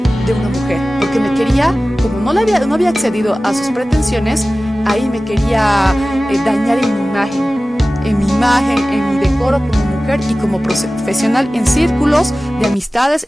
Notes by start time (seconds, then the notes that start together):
0.04 B1 B2 D3 A3 B3 F#4 A4 B4 F#5 D6, kick, crash
0.29 A3
0.54 C#4 F#4, closed hi-hat
0.78 A3
1.01 D3 B3 G#4, cross-stick, closed hi-hat
1.26 A3
1.50 B1, kick, closed hi-hat
1.74 A3 B3
1.98 B2 A3 B3 D4 F#4 A4 G#5, kick, closed hi-hat
2.23 A3
2.47 F#4, closed hi-hat
2.72 A3
2.95 B3 D4 A4, cross-stick, closed hi-hat
3.20 A3
3.45 C#4 D4, closed hi-hat
3.69 A3 B3
3.92 C#2 C#3 A3 C#4 G#4 E5 C#6, kick, closed hi-hat
4.17 A3
4.41 G#4, closed hi-hat
4.65 A3
4.89 A3 C#4 G#4, cross-stick, closed hi-hat
5.13 A3
5.37 C#2 C#4, kick, closed hi-hat
5.62 A3
5.85 C#3 A3 C#4 G#4 G#5, kick, closed hi-hat
6.10 A3
6.34 G#4, closed hi-hat
6.58 A3
6.82 A3 C#4 B4, cross-stick, closed hi-hat
7.06 A3
7.31 C#4, closed hi-hat
7.55 A3 B3
7.79 D2 D3 A3 C#4 F#4 C#5 F#5, kick, closed hi-hat
8.04 A3
8.28 C#4 F#4, closed hi-hat
8.52 A3
8.76 C#4 F#4 A4, cross-stick, closed hi-hat
9.00 A3
9.24 D2 C#4, kick, closed hi-hat
9.48 A3 B3
9.73 D3 A3 C#4 D4 F#4, kick, closed hi-hat
9.97 A3
10.21 F#4, closed hi-hat
10.45 A3
10.69 C#4 D4 E4, cross-stick, closed hi-hat
10.94 A3
11.18 C#4, closed hi-hat
11.42 A3 B3
11.66 C#2 C#3 G#3 C#4 F#4 G#4 C#5, kick, closed hi-hat
11.91 C#4
12.15 G#4, closed hi-hat
12.40 B3 C#4
12.63 G#3 C#4 E4 F#4, cross-stick, closed hi-hat